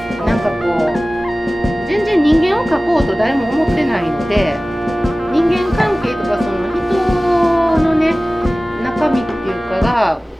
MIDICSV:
0, 0, Header, 1, 3, 480
1, 0, Start_track
1, 0, Key_signature, -2, "major"
1, 0, Tempo, 681818
1, 1150, Time_signature, 4, 2, 24, 8
1, 7001, End_track
2, 0, Start_track
2, 0, Title_t, "Bagpipes"
2, 0, Program_c, 0, 109
2, 0, Note_on_c, 0, 46, 89
2, 0, Note_on_c, 0, 58, 89
2, 0, Note_on_c, 0, 65, 89
2, 0, Note_on_c, 0, 70, 94
2, 135, Note_off_c, 0, 70, 0
2, 135, Note_on_c, 0, 75, 72
2, 190, Note_off_c, 0, 75, 0
2, 190, Note_on_c, 0, 74, 114
2, 429, Note_off_c, 0, 74, 0
2, 429, Note_on_c, 0, 77, 97
2, 617, Note_off_c, 0, 77, 0
2, 617, Note_on_c, 0, 82, 70
2, 667, Note_off_c, 0, 82, 0
2, 667, Note_on_c, 0, 80, 109
2, 877, Note_off_c, 0, 80, 0
2, 877, Note_on_c, 0, 84, 94
2, 904, Note_off_c, 0, 84, 0
2, 904, Note_on_c, 0, 82, 94
2, 2782, Note_off_c, 0, 82, 0
2, 2782, Note_on_c, 0, 60, 57
2, 2826, Note_off_c, 0, 58, 0
2, 2826, Note_off_c, 0, 60, 0
2, 2826, Note_on_c, 0, 58, 81
2, 3067, Note_off_c, 0, 58, 0
2, 3067, Note_on_c, 0, 62, 97
2, 3547, Note_off_c, 0, 62, 0
2, 3547, Note_on_c, 0, 60, 86
2, 3596, Note_off_c, 0, 60, 0
2, 3596, Note_on_c, 0, 62, 64
2, 3655, Note_off_c, 0, 62, 0
2, 3655, Note_on_c, 0, 60, 90
2, 3714, Note_off_c, 0, 60, 0
2, 3714, Note_on_c, 0, 62, 60
2, 3743, Note_off_c, 0, 62, 0
2, 3743, Note_on_c, 0, 60, 60
2, 3790, Note_off_c, 0, 60, 0
2, 3790, Note_on_c, 0, 58, 75
2, 3982, Note_off_c, 0, 58, 0
2, 3982, Note_on_c, 0, 63, 62
2, 4025, Note_off_c, 0, 63, 0
2, 4025, Note_on_c, 0, 62, 96
2, 4239, Note_off_c, 0, 62, 0
2, 4239, Note_off_c, 0, 65, 0
2, 4239, Note_on_c, 0, 65, 90
2, 4267, Note_off_c, 0, 65, 0
2, 4267, Note_on_c, 0, 63, 90
2, 4501, Note_off_c, 0, 63, 0
2, 4501, Note_on_c, 0, 62, 87
2, 4719, Note_off_c, 0, 62, 0
2, 4719, Note_on_c, 0, 65, 88
2, 4743, Note_off_c, 0, 65, 0
2, 4743, Note_on_c, 0, 62, 88
2, 5415, Note_off_c, 0, 62, 0
2, 5415, Note_on_c, 0, 65, 71
2, 5470, Note_off_c, 0, 65, 0
2, 5470, Note_on_c, 0, 63, 86
2, 5928, Note_off_c, 0, 63, 0
2, 5928, Note_on_c, 0, 68, 105
2, 5954, Note_off_c, 0, 68, 0
2, 5954, Note_on_c, 0, 65, 105
2, 6353, Note_off_c, 0, 65, 0
2, 6353, Note_on_c, 0, 68, 67
2, 6380, Note_off_c, 0, 68, 0
2, 6380, Note_on_c, 0, 63, 67
2, 6436, Note_off_c, 0, 63, 0
2, 6436, Note_on_c, 0, 62, 90
2, 6676, Note_off_c, 0, 62, 0
2, 6676, Note_on_c, 0, 58, 89
2, 6917, Note_off_c, 0, 58, 0
2, 6917, Note_on_c, 0, 62, 102
2, 7001, Note_off_c, 0, 46, 0
2, 7001, Note_off_c, 0, 62, 0
2, 7001, End_track
3, 0, Start_track
3, 0, Title_t, "Drums"
3, 72, Note_on_c, 9, 38, 72
3, 142, Note_off_c, 9, 38, 0
3, 190, Note_on_c, 9, 35, 55
3, 190, Note_on_c, 9, 38, 89
3, 260, Note_off_c, 9, 35, 0
3, 260, Note_off_c, 9, 38, 0
3, 431, Note_on_c, 9, 38, 25
3, 502, Note_off_c, 9, 38, 0
3, 551, Note_on_c, 9, 38, 71
3, 621, Note_off_c, 9, 38, 0
3, 670, Note_on_c, 9, 38, 89
3, 740, Note_off_c, 9, 38, 0
3, 794, Note_on_c, 9, 38, 26
3, 864, Note_off_c, 9, 38, 0
3, 914, Note_on_c, 9, 38, 27
3, 984, Note_off_c, 9, 38, 0
3, 1034, Note_on_c, 9, 38, 73
3, 1104, Note_off_c, 9, 38, 0
3, 1154, Note_on_c, 9, 35, 58
3, 1154, Note_on_c, 9, 38, 89
3, 1225, Note_off_c, 9, 35, 0
3, 1225, Note_off_c, 9, 38, 0
3, 1274, Note_on_c, 9, 38, 26
3, 1344, Note_off_c, 9, 38, 0
3, 1391, Note_on_c, 9, 38, 60
3, 1462, Note_off_c, 9, 38, 0
3, 1633, Note_on_c, 9, 35, 45
3, 1633, Note_on_c, 9, 38, 91
3, 1703, Note_off_c, 9, 35, 0
3, 1703, Note_off_c, 9, 38, 0
3, 1869, Note_on_c, 9, 38, 68
3, 1940, Note_off_c, 9, 38, 0
3, 2110, Note_on_c, 9, 35, 57
3, 2110, Note_on_c, 9, 38, 79
3, 2180, Note_off_c, 9, 35, 0
3, 2180, Note_off_c, 9, 38, 0
3, 2469, Note_on_c, 9, 38, 65
3, 2539, Note_off_c, 9, 38, 0
3, 2590, Note_on_c, 9, 35, 58
3, 2590, Note_on_c, 9, 38, 103
3, 2661, Note_off_c, 9, 35, 0
3, 2661, Note_off_c, 9, 38, 0
3, 2832, Note_on_c, 9, 38, 28
3, 2903, Note_off_c, 9, 38, 0
3, 2952, Note_on_c, 9, 38, 81
3, 3022, Note_off_c, 9, 38, 0
3, 3071, Note_on_c, 9, 35, 62
3, 3071, Note_on_c, 9, 38, 98
3, 3142, Note_off_c, 9, 35, 0
3, 3142, Note_off_c, 9, 38, 0
3, 3311, Note_on_c, 9, 38, 26
3, 3382, Note_off_c, 9, 38, 0
3, 3428, Note_on_c, 9, 38, 70
3, 3499, Note_off_c, 9, 38, 0
3, 3548, Note_on_c, 9, 35, 49
3, 3548, Note_on_c, 9, 38, 89
3, 3618, Note_off_c, 9, 35, 0
3, 3618, Note_off_c, 9, 38, 0
3, 3790, Note_on_c, 9, 38, 27
3, 3861, Note_off_c, 9, 38, 0
3, 3908, Note_on_c, 9, 38, 75
3, 3978, Note_off_c, 9, 38, 0
3, 4029, Note_on_c, 9, 35, 56
3, 4029, Note_on_c, 9, 38, 86
3, 4099, Note_off_c, 9, 35, 0
3, 4099, Note_off_c, 9, 38, 0
3, 4269, Note_on_c, 9, 38, 28
3, 4339, Note_off_c, 9, 38, 0
3, 4387, Note_on_c, 9, 38, 70
3, 4458, Note_off_c, 9, 38, 0
3, 4508, Note_on_c, 9, 38, 100
3, 4579, Note_off_c, 9, 38, 0
3, 4630, Note_on_c, 9, 38, 29
3, 4700, Note_off_c, 9, 38, 0
3, 4749, Note_on_c, 9, 38, 27
3, 4819, Note_off_c, 9, 38, 0
3, 4872, Note_on_c, 9, 38, 83
3, 4942, Note_off_c, 9, 38, 0
3, 4988, Note_on_c, 9, 35, 57
3, 4988, Note_on_c, 9, 38, 100
3, 5059, Note_off_c, 9, 35, 0
3, 5059, Note_off_c, 9, 38, 0
3, 5110, Note_on_c, 9, 38, 28
3, 5180, Note_off_c, 9, 38, 0
3, 5228, Note_on_c, 9, 38, 71
3, 5299, Note_off_c, 9, 38, 0
3, 5469, Note_on_c, 9, 35, 57
3, 5469, Note_on_c, 9, 38, 103
3, 5540, Note_off_c, 9, 35, 0
3, 5540, Note_off_c, 9, 38, 0
3, 5706, Note_on_c, 9, 38, 74
3, 5776, Note_off_c, 9, 38, 0
3, 5948, Note_on_c, 9, 35, 61
3, 5948, Note_on_c, 9, 38, 91
3, 6019, Note_off_c, 9, 35, 0
3, 6019, Note_off_c, 9, 38, 0
3, 6309, Note_on_c, 9, 38, 81
3, 6379, Note_off_c, 9, 38, 0
3, 6430, Note_on_c, 9, 38, 127
3, 6501, Note_off_c, 9, 38, 0
3, 6671, Note_on_c, 9, 38, 31
3, 6741, Note_off_c, 9, 38, 0
3, 6910, Note_on_c, 9, 35, 74
3, 6910, Note_on_c, 9, 38, 111
3, 6981, Note_off_c, 9, 35, 0
3, 6981, Note_off_c, 9, 38, 0
3, 7001, End_track
0, 0, End_of_file